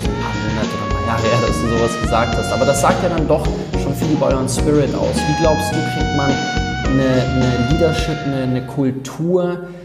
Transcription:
<<
  \new Staff \with { instrumentName = "Trumpet" } { \time 4/4 \key ais \phrygian \tempo 4 = 106 ais'8.~ ais'32 bis'32 cis''4 cis''8. dis''8. eis''8~ | eis''4. r2 r8 | r4 gis''4 fis''2 | dis''8 eis''2. r8 | }
  \new Staff \with { instrumentName = "Reed electric piano" } { \time 4/4 \key ais \phrygian << { r1 | r2 r8 eis''8 fis''16 gis''16 ais''8 | r1 | r1 | } \\ { <eis ais cis' gis'>16 r16 <eis ais cis' dis'>16 r16 <eis ais cis' ais'>16 r16 <eis ais cis' gis'>16 r16 <eis ais cis' gis'>16 r16 <eis ais cis' dis'>16 r16 <eis ais cis' eis'>16 r16 <eis ais cis' dis'>16 r16 | <fis cis' eis' ais'>16 r16 <fis cis' eis' ais'>16 r16 <fis cis' eis' ais'>16 r16 <fis cis' eis' ais'>16 r16 <fis cis' eis' gis'>16 r16 <fis cis' eis' ais'>16 r16 <fis cis' eis' ais'>16 r16 <fis cis' eis' gis'>16 r16 | <fis b dis' ais'>16 r16 <fis b dis' ais'>16 r16 <fis b dis' b'>16 r16 <fis b dis' b'>16 r16 <fis b dis' ais'>16 r16 <fis b dis' ais'>16 r16 <fis b dis' ais'>16 r16 <fis b dis' ais'>16 r16 | <gis cis' eis' b'>16 r16 <gis cis' eis' b'>16 r16 <gis cis' eis' b'>16 r16 <gis cis' eis' b'>16 r2 r16 | } >> }
  \new Staff \with { instrumentName = "Picked electric bass" } { \clef bass \time 4/4 \key ais \phrygian ais,,8. cis,16 r8 eis,8. r16 dis,16 cis,8 r16 cis,16 eis,,16 | fis,,8. ais,,8. cis,8. r16 b,,16 ais,,8 r16 ais,,16 ais,,16 | b,,8. dis,8. fis,8 b,8 fis,,8. r16 fis,,16 bis,,16 | cis,8. dis,8. eis,8 r2 | }
  \new DrumStaff \with { instrumentName = "Drums" } \drummode { \time 4/4 <cymc bd>16 sn16 hh16 sn16 <hh sn>8 <hh bd>8 hh8 <hh bd>8 <hh sn>8 <hh bd>8 | <hh bd>16 sn16 hh16 sn16 <hh sn>8 <hh bd>8 <hh bd>8 <hh bd>8 <hh sn>8 <hh bd>8 | <hh bd>16 sn16 hh16 sn16 <hh sn>8 <hh bd>8 hh8 <hh bd>8 <hh sn>8 <hh bd>8 | <hh bd>16 sn16 hh8 <hh sn>8 <hh bd>8 <cymc bd>4 r4 | }
>>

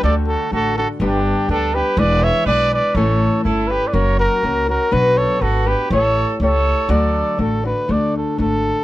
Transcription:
<<
  \new Staff \with { instrumentName = "Trumpet" } { \time 2/4 \key d \major \tempo 4 = 122 d''8 a'8 a'8 a'8 | g'4 a'8 b'8 | d''8 e''8 d''8 d''8 | cis''4 a'8 b'16. d''32 |
cis''8 ais'4 ais'8 | b'8 cis''8 a'8 b'8 | cis''4 cis''4 | d''4 a'8 b'8 |
d''8 a'8 a'4 | }
  \new Staff \with { instrumentName = "Trumpet" } { \time 2/4 \key d \major a'8 fis'8 fis'8 fis'8 | d'4 d'8 g'8 | b'8 cis''8 b'8 b'8 | a'4 e'8 g'16. b'32 |
ais'8 fis'4 fis'8 | fis'8 a'8 fis'8 g'8 | a'4 a'4 | a'4. r8 |
r2 | }
  \new Staff \with { instrumentName = "Nylon-string guitar" } { \time 2/4 \key d \major <d a d' fis' a'>4 <a d' fis' a'>8 <d' fis' a'>8 | <g, d g b d' g'>4 <g b d' g'>8 <g b d' g'>8 | <e gis b d' gis'>4 <gis b d' gis'>4 | <a, e a cis' e' a'>4 <a cis' e' a'>4 |
<fis ais cis' fis' ais'>4 <ais cis' fis' ais'>8 <cis' fis' ais'>8 | <b, fis b d' fis' b'>4 <b d' fis' b'>8 <b d' fis' b'>8 | <a e' g' cis''>4 <a e' g' cis''>4 | <d fis a d' fis' d''>4 <a d' fis' d''>8 <a d' fis' d''>8 |
<d a d' fis' a'>4 <a d' fis' a'>4 | }
  \new Staff \with { instrumentName = "Upright bass" } { \clef bass \time 2/4 \key d \major d,4 a,,4 | g,,4 d,4 | e,,4 b,,4 | a,,4 g,,4 |
fis,,4 cis,4 | b,,4 gis,,4 | a,,4 cis,4 | d,4 a,,4 |
d,4 gis,,4 | }
>>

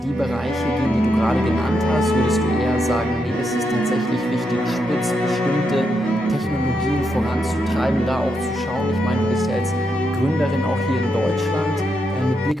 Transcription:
<<
  \new Staff \with { instrumentName = "Cello" } { \time 4/4 \key e \minor \tempo 4 = 77 r8 d'8 e'4 a'4 g'4 | fis'4 dis'8 fis'16 e'16 fis'4. e'16 fis'16 | g'4 e'4 fis'8 g'16 b'16 a'16 b'16 a'8 | g'4 b'4 a'4 g'8 a'16 b'16 | }
  \new Staff \with { instrumentName = "Cello" } { \time 4/4 \key e \minor b4 g4 a4 b4 | b8 a8 b4 b4 a4 | g4 g4 b4 a4 | b8 c'8 b8 b8 d'2 | }
  \new Staff \with { instrumentName = "Cello" } { \clef bass \time 4/4 \key e \minor g8 b8 a8 g8 fis8 e8 d8 e8 | dis4 fis2. | e8 g8 b8 a8 g4 fis4 | e4 g4 fis8 e8 g4 | }
  \new Staff \with { instrumentName = "Cello" } { \clef bass \time 4/4 \key e \minor e,1 | b,1 | e,2. fis,4 | g,1 | }
>>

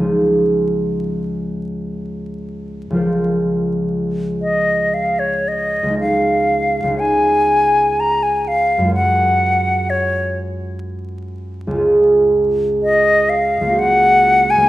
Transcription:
<<
  \new Staff \with { instrumentName = "Flute" } { \time 3/4 \key des \major \tempo 4 = 62 r2. | r4. ees''8 f''16 des''16 ees''8 | f''4 aes''4 bes''16 aes''16 f''8 | ges''4 des''8 r4. |
r4 ees''8 f''8 ges''8. aes''16 | }
  \new Staff \with { instrumentName = "Harp" } { \time 3/4 \key des \major <des, f ees' aes' c''>2. | <des, f f' bes' c''>2. | <des, aes ees' aes' des''>4 <des, aes ees' aes' des''>2 | <ges, aes f' bes' des''>2. |
<des, aes f' aes' des''>2 <des, bes f' ges' c''>4 | }
>>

